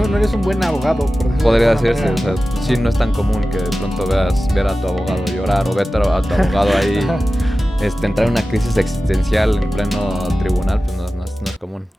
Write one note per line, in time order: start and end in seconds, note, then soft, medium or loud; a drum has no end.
0.00 1.42 B2 medium
0.00 0.04 D3 medium
0.00 0.24 F#3 loud
0.00 0.43 A3 medium
0.00 0.62 B3 loud
0.00 7.55 B3 medium
0.00 0.43 C#4 loud
0.00 1.41 D4 medium
0.00 0.74 F#4 loud
0.00 1.37 A4 medium
0.00 1.37 D5 medium
0.04 0.13 D2 loud
0.04 1.01 D3 medium
0.04 0.62 B3 medium
0.04 closed hi-hat medium
0.14 0.23 B1 loud
0.14 kick loud
0.24 0.83 B1 loud
0.24 1.00 F#3 medium
0.24 closed hi-hat medium
0.33 cross-stick loud
0.43 0.81 A3 medium
0.43 1.59 C#4 medium
0.43 closed hi-hat soft
0.53 closed hi-hat medium
0.62 1.40 B3 loud
0.62 1.97 B3 loud
0.62 snare loud
0.62 closed hi-hat soft
0.69 closed hi-hat medium
0.75 closed hi-hat medium
0.82 0.93 A1 loud
0.82 3.91 A3 medium
0.82 1.40 A3 medium
0.82 closed hi-hat medium
0.91 1.00 B1 loud
1.01 1.20 B1 loud
1.01 1.40 F#3 medium
1.01 kick loud
1.01 closed hi-hat medium
1.07 closed hi-hat medium
1.14 closed hi-hat medium
1.20 1.39 B1 loud
1.20 1.40 D3 medium
1.20 kick loud
1.20 closed hi-hat medium
1.40 2.19 E1 loud
1.40 1.48 B1 medium
1.40 2.36 E2 medium
1.40 1.48 G2 medium
1.40 1.48 E3 loud
1.40 4.01 E4 loud
1.40 4.46 G4 medium
1.40 4.46 E5 medium
1.40 kick loud
1.40 closed hi-hat medium
1.59 2.56 B2 medium
1.59 2.36 C#4 medium
1.59 open hi-hat medium
1.78 2.55 E3 medium
1.78 closed hi-hat medium
1.88 cross-stick loud
1.98 2.25 B1 loud
1.98 2.25 G2 loud
1.98 2.25 E3 loud
1.98 2.35 G3 medium
1.98 3.14 B3 medium
1.98 closed hi-hat medium
2.07 closed hi-hat soft
2.17 2.36 B1 loud
2.17 3.14 B3 loud
2.17 snare loud
2.17 closed hi-hat medium
2.36 2.83 E1 loud
2.36 3.33 G3 medium
2.36 2.62 C#4 medium
2.36 kick medium
2.36 closed hi-hat medium
2.41 closed hi-hat medium
2.46 closed hi-hat medium
2.51 closed hi-hat medium
2.56 3.32 E3 loud
2.56 3.01 D4 medium
2.56 closed hi-hat medium
2.62 closed hi-hat medium
2.69 closed hi-hat medium
2.75 3.13 B2 medium
2.75 closed hi-hat medium
2.85 2.94 E2 loud
2.85 kick medium
2.95 3.15 E1 loud
2.95 3.91 E2 medium
2.95 3.52 C#4 loud
2.95 kick loud
2.95 closed hi-hat medium
3.14 3.23 E2 loud
3.14 4.11 B2 medium
3.14 3.72 B3 medium
3.14 open hi-hat medium
3.24 3.33 E1 loud
3.24 kick medium
3.33 3.74 E1 loud
3.33 4.10 E3 medium
3.33 closed hi-hat medium
3.43 cross-stick medium
3.53 3.90 G3 medium
3.53 4.75 C#4 medium
3.53 closed hi-hat soft
3.59 closed hi-hat medium
3.66 closed hi-hat medium
3.72 3.93 D1 loud
3.72 4.50 B3 loud
3.72 5.07 B3 medium
3.72 snare loud
3.72 closed hi-hat medium
3.82 closed hi-hat soft
3.91 4.10 E1 loud
3.91 4.50 G3 medium
3.91 7.00 A3 medium
3.91 closed hi-hat soft
3.96 closed hi-hat medium
4.01 closed hi-hat medium
4.06 closed hi-hat medium
4.11 4.29 E2 loud
4.11 4.49 E3 medium
4.11 4.54 G3 medium
4.11 kick loud
4.11 closed hi-hat medium
4.30 4.49 E1 loud
4.30 4.48 B2 medium
4.30 kick loud
4.30 closed hi-hat medium
4.37 closed hi-hat medium
4.43 closed hi-hat soft
4.49 4.99 B1 loud
4.49 4.58 B1 medium
4.49 4.58 A2 medium
4.49 5.46 B2 medium
4.49 4.58 D3 medium
4.49 6.93 F#4 loud
4.49 7.56 A4 medium
4.49 7.56 D5 medium
4.49 kick loud
4.49 closed hi-hat medium
4.69 5.66 D4 medium
4.69 5.52 D4 medium
4.69 open hi-hat medium
4.88 5.64 F#3 medium
4.88 closed hi-hat medium
4.98 5.44 C#2 loud
4.98 cross-stick loud
5.07 5.35 B1 loud
5.07 5.35 A2 medium
5.07 5.35 D3 loud
5.07 5.45 A3 medium
5.07 6.23 B3 medium
5.07 closed hi-hat medium
5.17 closed hi-hat soft
5.27 6.24 B3 loud
5.27 snare loud
5.27 closed hi-hat medium
5.46 5.74 B2 loud
5.46 6.43 A3 medium
5.46 5.72 C#4 medium
5.46 kick medium
5.46 closed hi-hat medium
5.51 closed hi-hat medium
5.56 closed hi-hat medium
5.61 closed hi-hat medium
5.65 6.42 F#3 loud
5.65 6.10 D4 medium
5.65 closed hi-hat medium
5.72 closed hi-hat medium
5.78 closed hi-hat medium
5.85 6.23 D3 medium
5.85 closed hi-hat medium
5.95 6.04 B1 loud
5.95 kick medium
6.04 6.25 B1 loud
6.04 7.01 B2 medium
6.04 6.62 C#4 loud
6.04 kick loud
6.04 closed hi-hat medium
6.24 6.33 D2 loud
6.24 7.20 D3 medium
6.24 6.81 B3 medium
6.24 closed hi-hat medium
6.33 6.42 B1 loud
6.33 kick loud
6.43 7.02 B1 loud
6.43 7.19 F#3 loud
6.43 closed hi-hat medium
6.53 cross-stick medium
6.62 7.00 A3 medium
6.62 7.78 C#4 medium
6.62 closed hi-hat soft
6.72 closed hi-hat medium
6.81 7.59 B3 loud
6.81 8.17 B3 loud
6.81 snare loud
6.81 closed hi-hat soft
6.88 closed hi-hat medium
6.95 closed hi-hat medium
7.01 7.12 A1 loud
7.01 10.10 A3 medium
7.01 7.59 A3 medium
7.01 closed hi-hat medium
7.11 7.20 B1 loud
7.20 7.39 B1 loud
7.20 7.59 F#3 medium
7.20 kick loud
7.20 closed hi-hat medium
7.27 closed hi-hat medium
7.33 closed hi-hat medium
7.40 7.58 B1 loud
7.40 7.59 D3 medium
7.40 kick loud
7.40 closed hi-hat medium
7.59 8.38 E1 loud
7.59 7.67 B1 medium
7.59 8.56 E2 medium
7.59 7.67 G2 medium
7.59 7.67 E3 loud
7.59 10.66 B3 medium
7.59 10.20 E4 loud
7.59 10.66 G4 medium
7.59 10.66 E5 medium
7.59 kick loud
7.59 closed hi-hat medium
7.78 8.75 B2 medium
7.78 8.55 C#4 medium
7.78 open hi-hat medium
7.98 8.74 E3 medium
7.98 closed hi-hat medium
8.07 cross-stick medium
8.17 8.45 B1 loud
8.17 8.45 G2 loud
8.17 8.45 E3 loud
8.17 8.55 G3 medium
8.17 9.33 B3 medium
8.17 closed hi-hat medium
8.27 closed hi-hat soft
8.36 8.55 B1 loud
8.36 9.33 B3 loud
8.36 snare loud
8.36 closed hi-hat medium
8.56 9.02 E1 loud
8.56 9.53 G3 medium
8.56 8.82 C#4 medium
8.56 kick medium
8.56 closed hi-hat medium
8.61 closed hi-hat medium
8.66 closed hi-hat medium
8.70 closed hi-hat medium
8.75 9.51 E3 loud
8.75 9.20 D4 medium
8.75 closed hi-hat medium
8.82 closed hi-hat medium
8.88 closed hi-hat medium
8.95 9.32 B2 medium
8.95 closed hi-hat medium
9.04 9.13 E2 loud
9.04 kick medium
9.14 9.35 E1 loud
9.14 10.11 E2 medium
9.14 9.71 C#4 loud
9.14 kick loud
9.14 closed hi-hat medium
9.33 9.43 E2 loud
9.33 10.30 B2 medium
9.33 9.91 B3 medium
9.33 open hi-hat medium
9.43 9.52 E1 loud
9.43 kick loud
9.53 9.93 E1 loud
9.53 10.29 E3 medium
9.53 closed hi-hat medium
9.62 cross-stick loud
9.72 10.10 G3 medium
9.72 10.94 C#4 medium
9.72 closed hi-hat soft
9.78 closed hi-hat medium
9.85 closed hi-hat medium
9.91 10.12 D1 loud
9.91 10.69 B3 loud
9.91 11.56 B3 medium
9.91 snare loud
9.91 closed hi-hat medium
10.01 closed hi-hat soft
10.11 10.29 E1 loud
10.11 10.69 G3 medium
10.11 11.56 A3 medium
10.11 closed hi-hat soft
10.15 closed hi-hat medium
10.20 closed hi-hat medium
10.25 closed hi-hat medium
10.30 10.49 E2 loud
10.30 10.69 E3 medium
10.30 10.74 G3 medium
10.30 kick loud
10.30 closed hi-hat medium
10.49 10.68 E1 loud
10.49 10.69 B2 medium
10.49 kick loud
10.49 closed hi-hat medium
10.56 closed hi-hat medium
10.62 closed hi-hat soft
10.69 11.19 B1 loud
10.69 11.56 F#5 loud
10.69 kick loud
10.69 closed hi-hat medium
10.88 11.56 D5 medium
10.88 open hi-hat medium
11.08 closed hi-hat medium
11.17 11.56 C#2 loud
11.27 11.56 B4 medium
11.27 closed hi-hat medium
11.37 closed hi-hat soft
11.46 snare loud
11.46 closed hi-hat medium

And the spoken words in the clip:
No, no eres un buen abogado, por decirlo Podría de decirse, o sea, pues sí, no es tan común que de pronto veas ver a tu abogado llorar o ver a tu abogado ahí este, entrar en una crisis existencial en pleno tribunal, pues no, no, es, no es común.